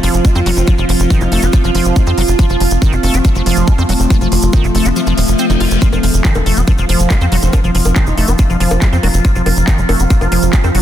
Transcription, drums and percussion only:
0.03 open hi-hat loud
0.14 closed hi-hat soft
0.14 shaker medium
0.25 kick loud
0.25 closed hi-hat medium
0.25 shaker medium
0.35 closed hi-hat soft
0.35 shaker soft
0.46 open hi-hat medium
0.57 closed hi-hat soft
0.57 shaker medium
0.67 kick loud
0.67 closed hi-hat medium
0.67 shaker medium
0.78 closed hi-hat soft
0.78 shaker soft
0.89 open hi-hat loud
1.00 closed hi-hat medium
1.00 shaker medium
1.10 kick loud
1.10 closed hi-hat soft
1.10 shaker medium
1.21 closed hi-hat soft
1.21 shaker soft
1.32 open hi-hat medium
1.42 closed hi-hat medium
1.42 shaker medium
1.53 kick loud
1.53 closed hi-hat medium
1.53 shaker medium
1.64 closed hi-hat soft
1.64 shaker soft
1.75 open hi-hat loud
1.85 closed hi-hat medium
1.85 shaker medium
1.96 kick loud
1.96 closed hi-hat medium
1.96 shaker medium
2.06 closed hi-hat soft
2.06 shaker soft
2.18 open hi-hat medium
2.28 closed hi-hat soft
2.28 shaker medium
2.39 kick loud
2.39 closed hi-hat medium
2.39 shaker medium
2.49 closed hi-hat soft
2.49 shaker soft
2.60 open hi-hat loud
2.71 closed hi-hat medium
2.71 shaker medium
2.82 kick loud
2.82 closed hi-hat medium
2.82 shaker medium
2.93 closed hi-hat soft
2.93 shaker soft
3.03 open hi-hat medium
3.14 closed hi-hat medium
3.14 shaker medium
3.25 kick loud
3.25 closed hi-hat medium
3.25 shaker medium
3.35 closed hi-hat soft
3.35 shaker soft
3.46 open hi-hat loud
3.57 closed hi-hat medium
3.57 shaker medium
3.67 kick loud
3.67 closed hi-hat medium
3.67 shaker medium
3.78 closed hi-hat soft
3.78 shaker soft
3.89 open hi-hat medium
4.00 closed hi-hat medium
4.00 shaker medium
4.10 kick loud
4.10 closed hi-hat medium
4.10 shaker medium
4.21 closed hi-hat soft
4.21 shaker soft
4.32 open hi-hat loud
4.42 closed hi-hat medium
4.42 shaker medium
4.53 kick loud
4.53 closed hi-hat medium
4.53 shaker medium
4.64 closed hi-hat soft
4.64 shaker soft
4.75 open hi-hat medium
4.85 closed hi-hat medium
4.85 shaker medium
4.96 closed hi-hat medium
4.96 shaker medium
5.07 closed hi-hat soft
5.07 shaker soft
5.18 open hi-hat loud
5.28 closed hi-hat medium
5.28 shaker medium
5.38 closed hi-hat medium
5.38 shaker medium
5.50 closed hi-hat soft
5.50 shaker soft
5.60 open hi-hat medium
5.71 closed hi-hat medium
5.71 shaker medium
5.82 kick loud
5.82 closed hi-hat medium
5.82 shaker medium
5.93 closed hi-hat soft
5.93 high bongo soft
5.93 shaker soft
6.03 open hi-hat loud
6.14 closed hi-hat medium
6.14 shaker medium
6.25 kick loud
6.25 clap loud
6.25 closed hi-hat medium
6.25 shaker medium
6.35 closed hi-hat soft
6.35 high bongo medium
6.35 shaker soft
6.46 open hi-hat medium
6.57 closed hi-hat medium
6.57 shaker medium
6.67 kick loud
6.67 closed hi-hat medium
6.67 high bongo soft
6.67 shaker medium
6.78 closed hi-hat soft
6.78 shaker soft
6.89 open hi-hat loud
7.00 closed hi-hat medium
7.00 shaker medium
7.10 kick loud
7.10 clap loud
7.10 closed hi-hat medium
7.10 high bongo soft
7.10 shaker medium
7.21 closed hi-hat soft
7.21 shaker soft
7.32 open hi-hat medium
7.42 closed hi-hat medium
7.42 shaker medium
7.53 kick loud
7.53 closed hi-hat medium
7.53 high bongo medium
7.53 shaker medium
7.64 closed hi-hat soft
7.64 shaker soft
7.75 open hi-hat loud
7.85 closed hi-hat medium
7.85 high bongo soft
7.85 shaker medium
7.96 kick loud
7.96 clap loud
7.96 closed hi-hat medium
7.96 shaker medium
8.07 closed hi-hat soft
8.07 shaker soft
8.18 open hi-hat medium
8.28 closed hi-hat medium
8.28 high bongo soft
8.28 shaker medium
8.38 kick loud
8.38 closed hi-hat medium
8.38 shaker medium
8.50 closed hi-hat soft
8.50 shaker soft
8.60 open hi-hat loud
8.71 closed hi-hat medium
8.71 high bongo medium
8.71 shaker medium
8.82 kick loud
8.82 clap loud
8.82 closed hi-hat medium
8.82 shaker medium
8.93 closed hi-hat soft
8.93 shaker soft
9.03 open hi-hat medium
9.03 high bongo soft
9.14 closed hi-hat medium
9.14 shaker medium
9.25 kick loud
9.25 closed hi-hat medium
9.25 shaker medium
9.35 closed hi-hat soft
9.35 shaker soft
9.46 open hi-hat loud
9.46 high bongo soft
9.57 closed hi-hat medium
9.57 shaker medium
9.68 kick loud
9.68 clap loud
9.68 closed hi-hat medium
9.68 shaker medium
9.78 closed hi-hat soft
9.78 shaker soft
9.89 open hi-hat medium
9.89 high bongo medium
10.00 closed hi-hat medium
10.00 shaker medium
10.10 kick loud
10.10 closed hi-hat medium
10.10 shaker medium
10.21 closed hi-hat soft
10.21 high bongo soft
10.21 shaker soft
10.32 open hi-hat loud
10.43 closed hi-hat medium
10.43 shaker medium
10.53 kick loud
10.53 clap loud
10.53 closed hi-hat medium
10.53 shaker medium
10.64 closed hi-hat soft
10.64 high bongo soft
10.64 shaker soft
10.75 open hi-hat loud

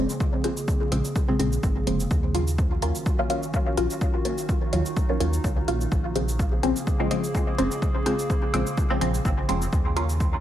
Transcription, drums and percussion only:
0.10 cabasa soft
0.20 kick loud
0.20 cabasa soft
0.44 closed hi-hat medium
0.57 cabasa soft
0.68 kick loud
0.68 cabasa soft
0.92 closed hi-hat medium
1.05 cabasa medium
1.16 kick loud
1.16 cabasa soft
1.40 closed hi-hat medium
1.52 cabasa soft
1.63 kick loud
1.63 cabasa soft
1.87 closed hi-hat medium
2.00 cabasa soft
2.11 kick loud
2.11 cabasa soft
2.35 closed hi-hat medium
2.48 cabasa soft
2.58 kick loud
2.58 cabasa soft
2.82 closed hi-hat medium
2.95 cabasa soft
3.06 kick loud
3.06 cabasa soft
3.30 closed hi-hat medium
3.43 cabasa soft
3.54 kick loud
3.54 cabasa soft
3.77 closed hi-hat medium
3.90 cabasa soft
4.01 kick loud
4.01 cabasa soft
4.25 closed hi-hat medium
4.38 cabasa soft
4.49 kick loud
4.49 cabasa soft
4.73 closed hi-hat medium
4.86 cabasa soft
4.97 kick loud
4.97 cabasa soft
5.20 closed hi-hat medium
5.33 cabasa soft
5.44 kick loud
5.44 cabasa soft
5.68 closed hi-hat medium
5.81 cabasa soft
5.92 kick loud
5.92 cabasa soft
6.16 closed hi-hat medium
6.29 cabasa soft
6.39 kick loud
6.39 cabasa soft
6.63 closed hi-hat medium
6.76 cabasa soft
6.87 kick loud
6.87 cabasa soft
7.11 closed hi-hat medium
7.24 cabasa soft
7.35 kick loud
7.35 cabasa soft
7.59 closed hi-hat medium
7.71 cabasa soft
7.82 kick loud
7.82 cabasa soft
8.06 closed hi-hat medium
8.19 cabasa soft
8.30 kick loud
8.30 cabasa soft
8.54 closed hi-hat medium
8.67 cabasa soft
8.77 kick loud
8.77 cabasa soft
9.01 closed hi-hat medium
9.14 cabasa soft
9.25 kick loud
9.25 cabasa soft
9.49 closed hi-hat medium
9.62 cabasa soft
9.73 kick loud
9.73 cabasa soft
9.97 closed hi-hat medium
10.09 cabasa soft
10.20 kick loud
10.20 cabasa soft

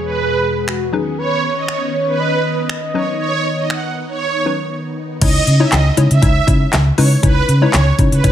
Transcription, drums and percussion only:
0.68 finger snap loud
1.68 finger snap loud
2.69 finger snap loud
3.70 finger snap loud
5.21 kick loud
5.21 closed hi-hat loud
5.21 crash loud
5.47 closed hi-hat medium
5.72 snare loud
5.72 clap loud
5.72 closed hi-hat loud
5.97 closed hi-hat medium
6.11 closed hi-hat medium
6.22 kick loud
6.22 closed hi-hat medium
6.48 kick loud
6.48 closed hi-hat medium
6.73 snare loud
6.73 clap loud
6.73 closed hi-hat loud
6.98 open hi-hat medium
7.23 kick loud
7.23 closed hi-hat loud
7.49 closed hi-hat medium
7.73 snare loud
7.73 clap loud
7.73 closed hi-hat loud
7.99 kick loud
7.99 closed hi-hat medium
8.12 closed hi-hat medium
8.24 kick loud
8.24 closed hi-hat medium

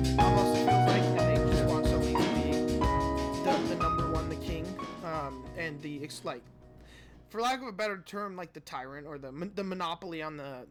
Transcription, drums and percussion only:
0.04 closed hi-hat medium
0.04 shaker medium
0.20 kick loud
0.20 closed hi-hat medium
0.20 shaker medium
0.37 closed hi-hat medium
0.37 shaker soft
0.52 closed hi-hat medium
0.52 muted conga soft
0.52 shaker soft
0.69 closed hi-hat medium
0.69 shaker soft
0.86 snare loud
0.86 high conga medium
0.86 shaker medium
1.01 closed hi-hat medium
1.01 shaker soft
1.19 closed hi-hat medium
1.19 muted conga medium
1.35 kick medium
1.35 closed hi-hat medium
1.35 low conga medium
1.35 shaker medium
1.50 kick loud
1.50 closed hi-hat loud
1.50 shaker medium
1.67 closed hi-hat medium
1.67 shaker medium
1.85 kick loud
1.85 closed hi-hat medium
1.85 muted conga soft
1.85 low conga medium
2.00 closed hi-hat medium
2.00 shaker medium
2.17 snare loud
2.17 high conga medium
2.17 shaker medium
2.34 closed hi-hat medium
2.34 shaker soft
2.51 closed hi-hat medium
2.51 high conga medium
2.68 closed hi-hat soft
2.68 shaker medium
2.84 kick loud
2.84 closed hi-hat medium
2.84 muted conga soft
2.84 shaker medium
3.00 closed hi-hat medium
3.00 shaker soft
3.15 closed hi-hat medium
3.15 muted conga soft
3.15 shaker soft
3.32 closed hi-hat soft
3.32 shaker medium
3.50 snare loud
3.50 high conga medium
3.50 shaker medium
3.65 closed hi-hat medium
3.65 shaker soft
3.81 kick medium
3.81 closed hi-hat medium
3.81 muted conga medium
3.98 kick loud
3.98 closed hi-hat medium
3.98 low conga medium
3.98 shaker medium
4.15 kick loud
4.15 closed hi-hat loud
4.15 shaker medium
4.31 closed hi-hat medium
4.31 shaker medium
4.47 kick loud
4.47 closed hi-hat medium
4.47 muted conga soft
4.64 closed hi-hat medium
4.64 shaker medium
4.82 snare loud
4.82 high conga medium
4.82 shaker medium
4.97 closed hi-hat soft
4.97 shaker soft
5.14 closed hi-hat medium
5.14 high conga medium
5.30 closed hi-hat soft
5.30 shaker medium
5.46 kick loud
5.46 closed hi-hat medium
5.46 muted conga soft
5.46 shaker medium
5.63 closed hi-hat medium
5.63 shaker soft
5.79 closed hi-hat medium
5.79 muted conga soft
5.79 shaker soft
5.96 closed hi-hat soft
5.96 shaker soft
6.13 snare loud
6.13 high conga medium
6.13 shaker medium
6.28 closed hi-hat medium
6.28 shaker soft
6.44 kick medium
6.44 closed hi-hat medium
6.44 muted conga soft
6.61 kick medium
6.61 closed hi-hat medium
6.61 low conga medium
6.61 shaker soft
6.78 kick medium
6.78 snare medium
6.78 shaker medium
6.96 shaker soft
7.11 snare medium
7.11 muted conga soft
7.11 low conga medium
7.11 shaker soft
7.29 snare medium
7.29 shaker medium
7.44 snare medium
7.44 high conga medium
7.44 shaker medium
7.63 shaker soft
7.77 snare medium
7.77 high conga medium
7.77 shaker soft
7.95 snare medium
7.95 shaker soft

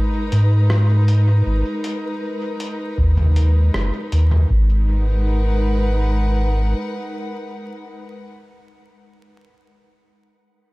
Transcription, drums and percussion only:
0.32 closed hi-hat medium
0.70 cross-stick medium
1.08 closed hi-hat medium
1.84 closed hi-hat medium
2.60 closed hi-hat medium
2.98 kick loud
3.17 mid tom medium
3.36 closed hi-hat medium
3.74 cross-stick medium
4.12 closed hi-hat medium
4.31 mid tom medium
4.50 kick loud

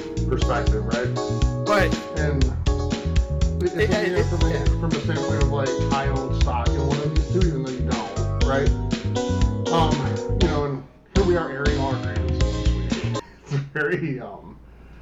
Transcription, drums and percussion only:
0.17 closed hi-hat medium
0.42 kick loud
0.42 closed hi-hat loud
0.66 kick medium
0.66 closed hi-hat medium
0.91 snare loud
0.91 closed hi-hat medium
1.16 open hi-hat medium
1.42 kick loud
1.42 closed hi-hat medium
1.67 closed hi-hat medium
1.80 snare soft
1.92 snare loud
1.92 closed hi-hat loud
2.17 closed hi-hat medium
2.41 kick loud
2.41 closed hi-hat medium
2.66 kick medium
2.66 closed hi-hat medium
2.91 snare loud
2.91 closed hi-hat medium
3.16 kick loud
3.16 closed hi-hat medium
3.41 kick medium
3.41 closed hi-hat medium
3.67 closed hi-hat medium
3.80 snare soft
3.91 snare loud
3.91 closed hi-hat loud
4.05 snare soft
4.16 open hi-hat medium
4.41 kick loud
4.41 closed hi-hat medium
4.66 kick medium
4.66 closed hi-hat medium
4.91 snare loud
4.91 closed hi-hat medium
5.15 open hi-hat medium
5.41 kick medium
5.41 closed hi-hat medium
5.66 closed hi-hat medium
5.80 snare soft
5.91 snare loud
5.91 closed hi-hat loud
6.16 closed hi-hat medium
6.41 kick loud
6.41 closed hi-hat loud
6.66 kick loud
6.66 closed hi-hat medium
6.91 snare loud
6.91 closed hi-hat medium
7.16 kick medium
7.16 open hi-hat medium
7.41 kick medium
7.41 closed hi-hat medium
7.67 snare soft
7.67 closed hi-hat medium
7.91 snare loud
7.91 closed hi-hat loud
8.05 snare soft
8.16 closed hi-hat medium
8.41 kick loud
8.41 closed hi-hat medium
8.66 kick medium
8.66 closed hi-hat medium
8.91 snare loud
8.91 closed hi-hat medium
9.16 open hi-hat medium
9.41 kick medium
9.41 closed hi-hat medium
9.66 closed hi-hat medium
9.80 snare soft
9.91 snare loud
9.91 closed hi-hat loud
10.05 snare soft
10.16 closed hi-hat medium
10.41 kick loud
10.41 snare loud
10.41 crash medium
11.16 kick loud
11.16 snare loud
11.66 kick loud
11.66 snare loud
11.66 crash medium
11.91 mid tom medium
12.04 mid tom medium
12.16 floor tom loud
12.29 floor tom medium
12.41 kick loud
12.41 crash loud
12.65 kick medium
12.65 closed hi-hat medium
12.90 snare loud
12.90 closed hi-hat medium
13.15 open hi-hat medium

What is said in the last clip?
perspective, right? But And it's It- looking at it- from a yeah. from a standpoint of like I own stock in one of these two, even though you don't, right? Um, you know, and here we are airing all our grievances this week. it's very um,